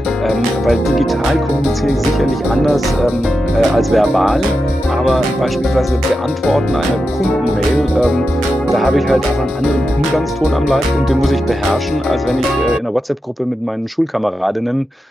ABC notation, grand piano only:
X:1
M:4/4
L:1/8
Q:"Swing" 1/4=150
K:Ab
V:1 name="Grand piano"
[B,CFA] z [B,CFG] z [B,CFA] z [B,CFB] z | [B,EGA] z [B,EGB] z [CE_GA] z [CEGB] z | [DEFc] z [DEFc] z [DEFc] z [DE_F=Fc] z | [CDFG] z [CDFG] z [CDFG] z [CDFB] z |
[CEFA] z [_C=CEFG] z [=B,^D^FA=A] z [B,DF=B] z | [^C=E^F^G] z [CEFG] z [CEF=B] z [CEFG] z | [B,DFA] z [B,DFB] z [B,DFGA] z [B,DFB] z | [DEFA] z [DEFA] z [DEFG] z [DEF_G=G] z |]
V:2 name="Grand piano" clef=bass
A,,3 z4 z | z4 A,,3 z | z8 | E,3 z4 z |
A,,3 z =B,,3 z | =E,3 z4 z | D,3 z4 z | E,3 z4 z |]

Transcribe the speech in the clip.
Ähm, weil digital kommuniziere ich sicherlich anders ähm, äh, als verbal, aber beispielsweise Beantworten einer Kundenmail da habe ich halt einfach einen anderen Umgangston am Leib und den muss ich beherrschen, als wenn ich äh, in einer WhatsApp-Gruppe mit meinen Schulkameradinnen